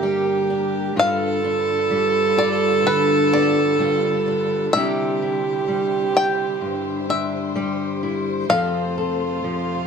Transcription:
Already playing: steel-string acoustic guitar G2 D3 A#3 D4, string section D3 A#3 G4 A#4, cello G4, five-string banjo E5
0.03 steel-string acoustic guitar G3 G4
0.50 steel-string acoustic guitar D4
0.95 steel-string acoustic guitar G2 F4, string section D3 G3 F4 B4, cello A4
0.99 five-string banjo F5
1.44 steel-string acoustic guitar D4
1.91 steel-string acoustic guitar G3
2.37 steel-string acoustic guitar F4, five-string banjo D5
2.84 steel-string acoustic guitar D3, five-string banjo B4
3.33 steel-string acoustic guitar B3, five-string banjo D5
3.79 steel-string acoustic guitar G3 F4
4.28 steel-string acoustic guitar D4
4.73 steel-string acoustic guitar C3 G3 D4 E4 G4, string section E4 C5, cello G4, five-string banjo E5
5.22 steel-string acoustic guitar E4
5.68 steel-string acoustic guitar G3
6.14 steel-string acoustic guitar G4, five-string banjo G5
6.61 steel-string acoustic guitar G2
7.09 steel-string acoustic guitar D4, five-string banjo E5
7.55 steel-string acoustic guitar G3 G4
8.03 steel-string acoustic guitar E4
8.49 steel-string acoustic guitar F2 F3 C4 A4, string section C3 A3 F4, cello F4, five-string banjo F5
8.98 steel-string acoustic guitar A4
9.44 steel-string acoustic guitar F3

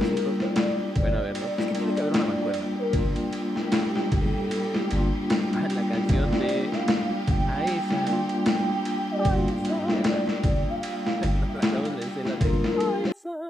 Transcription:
Already playing: tine electric piano G3 A#3 D4 F4, string section G3 G4, soft synth lead A#4
0.01 snare
0.17 ride
0.40 soft synth lead D5, snare
0.56 snare, ride
0.96 sub bass G1, soft synth lead D5, kick, ride
1.35 ride
1.58 soft synth lead D5, snare
1.72 tine electric piano G3 A#3, ride
1.77 tine electric piano D4 F4
1.97 ride
2.14 soft synth lead D5, snare, ride
2.54 ride
2.79 soft synth lead A#4
2.90 sub bass G1, tine electric piano G3 A#3, kick, ride
2.96 tine electric piano D4 F4
3.16 ride
3.33 ride
3.56 snare
3.72 soft synth lead G4, snare, ride
3.96 snare
4.12 sub bass G1, kick, ride
4.36 soft synth lead G4
4.51 ride
4.74 snare
4.87 tine electric piano G3 A#3, ride
4.92 sub bass G1, tine electric piano D4
4.96 tine electric piano F4
5.30 snare, ride
5.53 ride
5.70 ride
5.93 snare
6.06 sub bass G1, tine electric piano G3 A#3, kick, ride
6.11 tine electric piano D4 F4, soft synth lead D5
6.33 snare
6.49 ride
6.72 soft synth lead F5, snare
6.88 snare, ride
7.28 sub bass G1, soft synth lead G5, kick, ride
7.67 ride
7.91 soft synth lead G5, snare
8.04 tine electric piano G3 A#3, ride
8.10 tine electric piano D4 F4
8.29 ride
8.46 soft synth lead G5, snare, ride
8.85 ride
9.11 soft synth lead D5
9.22 sub bass G1, tine electric piano G3 A#3, kick, ride
9.28 tine electric piano D4 F4
9.48 ride
9.65 ride
9.88 snare
10.04 soft synth lead D5, snare, ride
10.28 snare
10.44 sub bass G1, kick, ride
10.69 soft synth lead F5
10.83 ride
11.07 snare
11.23 sub bass G1, ride
11.62 snare, ride
11.85 ride
12.02 ride
12.25 snare
12.38 sub bass G1, string section F3 F4, tine electric piano G3 A#3, kick, ride
12.43 tine electric piano D4, soft synth lead A#4
12.47 tine electric piano F4
12.64 snare
12.80 ride
13.04 soft synth lead D5, snare

